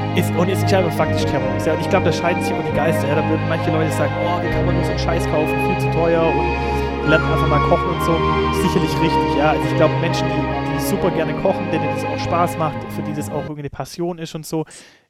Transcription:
Already playing: C4 D#4 G#4
0.09 G#1 G#2 G#4 F5
0.30 C4 D#4 G#4
0.43 D#5
0.52 G#1 G#2 F5
0.74 C4 D#4 G#4
0.96 G1 G2 C#4 D#4 A#4 D#5
1.17 C#4 D#4 A#4 C#5
1.39 G1 G2 C5 D#5
1.61 C#4 D#4 A#4 D#5
1.83 G1 G2 A#4 G5
2.05 C#4 D#4 A#4
2.27 G1 G2 A#4
2.49 C#4 D#4 A#4 F5
2.70 G#1 G#2 C4 D#4 C5 D#5
2.92 C4 D#4 G#4
3.03 A#5
3.13 G#1 G#2 C5 G#5
3.35 C4 D#4 G#4
3.47 G5
3.57 G#1 G#2 F5
3.78 C4 D#4 G#4
3.90 D#5
4.00 G#1 G#2 F5
4.21 C4 D#4 G#4
4.43 C2 C3 C4 D#4 G#4 A#4 D#5
4.65 C4 D#4 G#4 C#5
4.86 C2 C3 G#4 D#5
5.09 C4 D#4 G#4 D#5
5.31 C2 C3 G#5
5.53 C4 D#4 G#4
5.73 C2 C3
5.95 C4 D#4 G#4
6.16 C#2 C#3 A#3 F4 A#4 G#5
6.59 G#4
6.81 A#5
7.01 A#3 F4 A#4 F6
7.23 C#6
7.46 A#4
7.88 D#2 D#3 G3 D#4 G4 A#4 C6
8.54 A#5
8.75 C#2 C#3 D#4 G4 A#4 A#5
9.62 C2 C3 G#3 D#4 G#4 C5 D#5
9.97 A#5
10.07 D#4 G#4 D#5 G#5
10.42 G5
10.51 C#2 C#3 C#4 G#4 C#5 F5
10.74 G#5
10.96 D#2 D#3 G3 C#4 D#4 G4 A#4 D#5
11.20 G5
11.42 G#1 G#2 G#3 C4 D#4 G#4 C5 G#5
11.89 G#2
12.26 C#3
12.36 C3
12.72 A#2
12.82 G#2
13.18 G2
13.27 F1 F2 C4 F4 G#4 C5

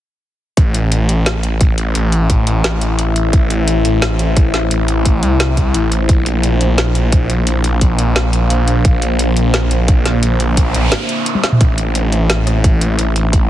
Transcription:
0.57 A1 A3 E4 C5 E5, kick, closed hi-hat
0.74 closed hi-hat
0.92 closed hi-hat
1.09 A1, closed hi-hat
1.26 snare, closed hi-hat
1.43 closed hi-hat
1.61 kick, closed hi-hat
1.78 closed hi-hat
1.95 A1, closed hi-hat
2.12 closed hi-hat
2.30 kick, closed hi-hat
2.47 A1, closed hi-hat
2.64 snare, closed hi-hat
2.81 closed hi-hat
2.99 closed hi-hat
3.16 closed hi-hat
3.33 A1, kick, closed hi-hat
3.50 closed hi-hat
3.68 closed hi-hat
3.85 A1, closed hi-hat
4.02 snare, closed hi-hat
4.19 closed hi-hat
4.37 kick, closed hi-hat
4.54 snare, closed hi-hat
4.71 A1, closed hi-hat
4.88 closed hi-hat
5.05 kick, closed hi-hat
5.23 C2, closed hi-hat
5.40 snare, closed hi-hat
5.57 kick, closed hi-hat
5.74 A1, closed hi-hat
5.92 closed hi-hat
6.09 A#1 A#3 D4 F5, kick, closed hi-hat
6.26 closed hi-hat
6.43 closed hi-hat
6.61 A#1, closed hi-hat
6.78 snare, closed hi-hat
6.95 closed hi-hat
7.12 kick, closed hi-hat
7.30 closed hi-hat
7.47 A#1, closed hi-hat
7.64 closed hi-hat
7.81 kick, closed hi-hat
7.99 A#1, closed hi-hat
8.16 snare, closed hi-hat
8.33 closed hi-hat
8.50 closed hi-hat
8.68 closed hi-hat
8.85 A#1 E5, kick, closed hi-hat
9.02 closed hi-hat
9.19 closed hi-hat
9.37 A#1, closed hi-hat
9.54 snare, closed hi-hat
9.71 closed hi-hat
9.88 kick, closed hi-hat
10.05 snare, closed hi-hat
10.23 A#1, closed hi-hat, noise sweep
10.40 closed hi-hat
10.57 kick, closed hi-hat
10.74 A#1, closed hi-hat
10.92 snare, closed hi-hat
11.09 closed hi-hat
11.26 closed hi-hat
11.35 high tom
11.44 snare, closed hi-hat
11.52 mid tom
11.61 A1 A3 E4 C5, kick, closed hi-hat
11.78 closed hi-hat
11.95 closed hi-hat
12.12 A1, closed hi-hat
12.30 snare, closed hi-hat
12.47 cross-stick, closed hi-hat
12.64 kick, closed hi-hat
12.81 closed hi-hat
12.99 A1, closed hi-hat
13.16 closed hi-hat
13.33 kick, closed hi-hat

